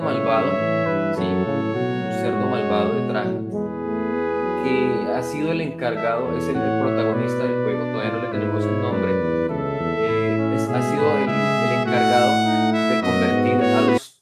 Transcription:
0.00 0.27 A2 medium
0.00 0.56 C#3 medium
0.00 0.88 C#5 loud
0.00 1.14 E5 medium
0.28 0.58 G2 medium
0.57 0.86 A2 medium
0.57 1.15 E3 medium
0.86 1.15 G2 medium
0.86 1.15 B4 medium
1.16 1.45 F#2 medium
1.16 1.45 F#3 medium
1.16 1.73 A4 medium
1.16 2.32 C#5 medium
1.46 1.74 A2 medium
1.46 1.59 C#3 medium
1.75 2.03 B2 medium
1.75 2.32 F#3 medium
1.75 3.21 F#4 medium
2.04 2.33 A2 medium
2.33 2.47 G#2 medium
2.33 3.21 G#3 medium
2.33 3.23 C#5 medium
2.62 2.91 F#2 medium
2.92 3.24 B2 medium
3.22 3.52 A2 medium
3.22 3.36 F#3 medium
3.52 5.61 E2 medium
3.52 3.66 G#3 medium
3.52 5.61 G#4 medium
3.52 5.61 B4 medium
3.83 4.15 A3 medium
4.13 4.42 B3 medium
4.43 4.75 F#3 medium
4.74 5.05 G#3 medium
5.03 5.34 B3 medium
5.34 5.64 G#3 medium
5.64 5.94 E3 medium
5.95 6.50 A4 medium
5.95 6.09 E5 medium
6.24 6.52 E2 medium
6.24 6.54 C#5 medium
6.54 7.15 A2 medium
6.54 7.14 C#5 medium
6.54 6.86 F#5 medium
6.84 7.16 E5 medium
7.13 8.01 B2 medium
7.13 7.72 B4 medium
7.13 7.43 D5 medium
7.43 8.34 D5 medium
7.72 8.04 D4 medium
8.02 8.15 A2 medium
8.02 8.34 F4 medium
8.32 8.92 G#2 loud
8.32 8.91 E4 medium
8.32 8.60 B4 medium
8.61 8.93 C#5 medium
8.91 9.22 F#2 medium
8.91 9.49 B4 medium
8.91 9.49 D5 medium
9.20 9.50 E2 medium
9.49 9.79 C#2 medium
9.49 10.08 A4 medium
9.49 10.66 E5 medium
9.80 9.93 E2 medium
10.08 10.67 A2 loud
10.08 10.37 E4 medium
10.38 10.66 C#4 medium
10.67 10.97 B2 medium
10.67 11.82 G#3 medium
10.67 11.25 G#4 medium
10.67 10.97 E5 medium
10.97 11.11 G#2 medium
10.97 11.26 B4 medium
11.26 11.58 C#3 medium
11.26 11.84 G#4 medium
11.26 11.85 E5 loud
11.57 11.88 B2 medium
11.85 12.15 A2 medium
11.85 13.00 A3 medium
11.85 12.23 F#4 medium
11.85 12.72 F#5 loud
12.15 12.74 A2 medium
12.44 12.74 D#4 medium
12.73 13.01 E4 medium
12.73 13.02 E5 loud
13.02 13.29 F#2 medium
13.02 13.98 B3 loud
13.02 13.98 F#4 loud
13.02 13.39 D#5 loud
13.31 13.60 G#2 medium
13.60 13.98 A2 medium
13.60 13.90 C#5 loud
13.89 13.98 B4 loud

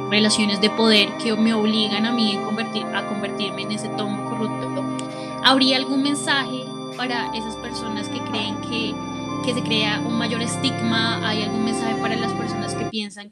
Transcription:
0.00 7.13 C3 medium
0.00 7.15 D#3 medium
0.00 7.13 A3 medium
0.00 12.92 C4 medium
0.00 0.17 D4 medium
0.00 7.13 G4 medium
0.00 2.98 G5 medium
0.00 3.28 A#5 soft
0.00 0.26 C6 medium
0.00 12.92 D6 medium
0.15 1.74 D#4 loud
0.27 3.57 C6 medium
1.75 2.82 G4 loud
2.80 3.37 F4 medium
2.86 6.21 D#5 medium
3.35 6.59 D#4 medium
3.93 7.28 G5 medium
4.25 7.57 A#5 soft
7.13 12.92 C2 medium
7.13 9.24 D4 medium
7.13 10.49 A5 medium
7.30 12.92 A2 medium
7.58 12.92 F3 medium
8.21 12.92 D3 medium
9.28 10.37 D4 medium
9.28 12.63 C6 medium
10.36 11.43 F4 loud
10.64 12.92 F4 medium
11.42 12.50 G4 loud
12.49 12.92 F4 loud

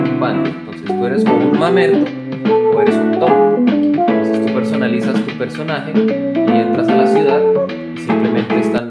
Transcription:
0.00 0.31 D3 medium
0.00 0.31 F#3 medium
0.00 0.31 C4 medium
0.00 0.31 E4 medium
0.05 0.45 D2 medium
0.05 ride medium
0.32 0.45 D3 medium
0.32 0.45 F#3 medium
0.32 0.46 C4 medium
0.32 0.46 E4 medium
0.45 0.85 E2 medium
0.45 hi-hat pedal medium
0.45 ride medium
0.72 ride soft
0.85 1.25 G2 medium
0.85 ride medium
0.89 1.14 F#4 medium
1.16 1.28 A3 medium
1.25 1.65 A2 medium
1.25 1.51 G3 medium
1.25 1.51 B3 medium
1.25 1.51 F#4 medium
1.25 1.51 A4 medium
1.25 hi-hat pedal medium
1.25 ride medium
1.30 1.55 D4 medium
1.39 snare soft
1.53 1.68 F#4 medium
1.53 snare soft
1.66 2.06 B2 medium
1.66 1.94 G4 medium
1.66 ride medium
1.92 2.03 D4 medium
1.92 snare soft
2.06 2.46 C3 medium
2.06 hi-hat pedal medium
2.06 ride medium
2.32 kick medium
2.32 ride soft
2.45 2.86 B2 medium
2.45 2.74 A4 medium
2.45 snare soft
2.45 ride medium
2.73 kick medium
2.77 2.89 G#4 medium
2.86 3.26 A2 medium
2.86 3.11 A3 soft
2.86 3.12 D4 medium
2.86 3.12 F#4 medium
2.86 hi-hat pedal medium
2.86 ride medium
2.91 3.15 E4 medium
3.13 3.29 F#4 medium
3.13 ride soft
3.26 3.52 E2 medium
3.26 3.51 E3 medium
3.26 3.52 G#3 medium
3.26 3.52 D4 medium
3.26 3.52 F4 medium
3.26 3.55 G#4 medium
3.26 ride medium
3.54 3.61 E2 soft
3.54 3.69 B3 medium
3.67 3.92 G#2 medium
3.67 snare soft
3.67 hi-hat pedal medium
3.67 ride medium
3.72 3.96 D4 medium
3.94 4.01 G#2 soft
3.94 kick medium
3.94 ride soft
3.98 4.09 F4 medium
4.08 4.47 A2 medium
4.08 5.20 A3 medium
4.08 5.21 C#4 medium
4.08 4.47 E4 medium
4.08 5.21 G#4 medium
4.08 5.21 B4 medium
4.08 ride medium
4.34 ride soft
4.47 4.87 A1 medium
4.47 hi-hat pedal medium
4.47 ride medium
4.74 ride medium
4.89 5.28 B1 medium
5.01 snare soft
5.14 snare soft
5.28 5.68 D#2 medium
5.28 hi-hat pedal medium
5.28 ride medium
5.55 ride soft
5.68 6.08 C#2 medium
5.68 ride medium
5.94 6.09 A3 medium
5.94 snare soft
6.08 6.48 B1 medium
6.08 6.36 C#4 medium
6.08 hi-hat pedal medium
6.08 ride medium
6.35 6.49 E4 medium
6.35 ride soft
6.47 6.88 A1 medium
6.47 6.72 A3 medium
6.47 6.73 B3 medium
6.47 6.73 F4 medium
6.47 ride medium
6.52 6.77 F4 medium
6.75 6.90 E4 medium
6.75 kick medium
6.88 7.28 C#2 medium
6.88 7.13 A3 medium
6.88 7.13 B3 medium
6.88 7.13 F4 medium
6.88 7.16 G4 medium
6.88 hi-hat pedal medium
6.88 ride medium
7.15 7.29 G#4 medium
7.15 ride soft
7.29 7.68 F#2 medium
7.29 7.56 A4 medium
7.29 ride medium
7.55 7.64 C#5 loud
7.55 kick medium
7.69 8.08 E2 medium
7.69 hi-hat pedal medium
7.69 ride medium
7.96 ride soft
8.09 8.48 A2 medium
8.09 8.33 F#3 medium
8.09 8.34 A3 medium
8.09 8.34 E4 medium
8.09 8.34 G#4 medium
8.09 ride medium
8.23 snare soft
8.36 snare soft
8.48 8.78 G#2 medium
8.48 8.74 F#3 medium
8.48 8.74 A3 medium
8.48 8.74 E4 medium
8.48 8.75 G#4 medium
8.48 hi-hat pedal medium
8.48 ride medium

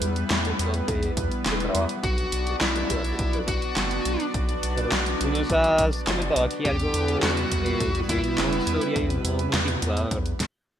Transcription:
0.00 0.24 E2 medium
0.00 1.99 G3 medium
0.00 6.61 B3 medium
0.00 2.00 E4 medium
0.00 2.00 B4 medium
0.00 closed hi-hat medium
0.16 closed hi-hat soft
0.30 0.53 E2 medium
0.30 snare loud
0.30 clap medium
0.30 closed hi-hat medium
0.45 closed hi-hat soft
0.59 0.82 E2 loud
0.59 closed hi-hat medium
0.74 closed hi-hat soft
0.88 1.11 E2 medium
0.88 kick loud
0.88 closed hi-hat medium
1.03 closed hi-hat soft
1.17 1.28 E2 loud
1.17 kick loud
1.17 closed hi-hat medium
1.31 closed hi-hat soft
1.46 1.69 E1 loud
1.46 snare loud
1.46 clap medium
1.46 closed hi-hat medium
1.60 closed hi-hat soft
1.75 1.86 E2 medium
1.75 closed hi-hat medium
1.89 closed hi-hat soft
2.03 2.26 B1 loud
2.03 6.61 D4 medium
2.03 2.54 F#4 loud
2.03 6.61 F#4 medium
2.03 6.61 D5 medium
2.03 kick loud
2.03 closed hi-hat medium
2.18 closed hi-hat soft
2.32 2.55 B1 medium
2.32 closed hi-hat medium
2.47 closed hi-hat soft
2.61 2.84 B1 medium
2.61 3.36 E4 loud
2.61 snare loud
2.61 clap medium
2.61 closed hi-hat medium
2.76 closed hi-hat soft
2.90 3.13 B1 loud
2.90 kick medium
2.90 closed hi-hat medium
3.04 closed hi-hat soft
3.19 3.42 B1 medium
3.19 kick loud
3.19 closed hi-hat medium
3.33 closed hi-hat soft
3.48 3.59 B1 loud
3.48 4.23 F#4 medium
3.48 kick loud
3.48 closed hi-hat medium
3.62 closed hi-hat soft
3.77 4.00 F#1 loud
3.77 snare loud
3.77 clap medium
3.77 closed hi-hat medium
3.91 closed hi-hat soft
4.05 4.17 B1 medium
4.05 closed hi-hat medium
4.20 closed hi-hat soft
4.34 4.57 B1 loud
4.34 kick loud
4.34 closed hi-hat medium
4.49 closed hi-hat soft
4.63 4.86 B1 medium
4.63 closed hi-hat medium
4.78 closed hi-hat soft
4.92 5.15 B1 medium
4.92 snare loud
4.92 clap loud
4.92 closed hi-hat medium
5.06 closed hi-hat soft
5.21 5.44 B1 loud
5.21 closed hi-hat medium
5.35 closed hi-hat soft
5.50 5.73 B1 medium
5.50 kick loud
5.50 closed hi-hat medium
5.64 closed hi-hat soft
5.78 5.90 B1 loud
5.78 kick loud
5.78 closed hi-hat medium
5.93 closed hi-hat soft
6.07 6.30 F#1 loud
6.07 snare loud
6.07 clap medium
6.07 closed hi-hat medium
6.22 closed hi-hat soft
6.36 6.48 B1 medium
6.36 closed hi-hat medium
6.51 closed hi-hat soft
6.65 6.88 E2 loud
6.65 10.47 G3 medium
6.65 10.47 B3 medium
6.65 10.47 E4 medium
6.65 7.15 G4 loud
6.65 10.47 B4 medium
6.65 kick loud
6.65 closed hi-hat medium
6.79 closed hi-hat soft
6.94 7.17 E2 medium
6.94 closed hi-hat medium
7.08 closed hi-hat soft
7.23 7.46 E2 medium
7.23 7.98 F#4 loud
7.23 snare loud
7.23 clap loud
7.23 closed hi-hat medium
7.37 closed hi-hat soft
7.52 7.74 E2 loud
7.52 kick medium
7.52 closed hi-hat medium
7.66 closed hi-hat soft
7.80 8.03 E2 medium
7.80 kick loud
7.80 closed hi-hat medium
7.95 closed hi-hat soft
8.09 8.21 E2 loud
8.09 8.84 E4 loud
8.09 kick loud
8.09 closed hi-hat medium
8.24 closed hi-hat soft
8.38 8.61 E1 loud
8.38 snare loud
8.38 clap loud
8.38 closed hi-hat medium
8.53 closed hi-hat soft
8.67 8.78 E2 medium
8.67 closed hi-hat medium
8.81 closed hi-hat soft
8.96 9.19 E2 loud
8.96 kick loud
8.96 closed hi-hat medium
9.10 closed hi-hat soft
9.25 9.47 E2 medium
9.25 closed hi-hat medium
9.39 closed hi-hat soft
9.53 9.76 E2 medium
9.53 snare loud
9.53 clap loud
9.53 closed hi-hat medium
9.68 closed hi-hat soft
9.82 10.05 E2 loud
9.82 closed hi-hat medium
9.97 closed hi-hat soft
10.11 10.34 E2 medium
10.11 kick loud
10.11 closed hi-hat medium
10.26 closed hi-hat soft
10.40 10.47 E2 medium
10.40 kick loud
10.40 snare medium
10.40 closed hi-hat loud

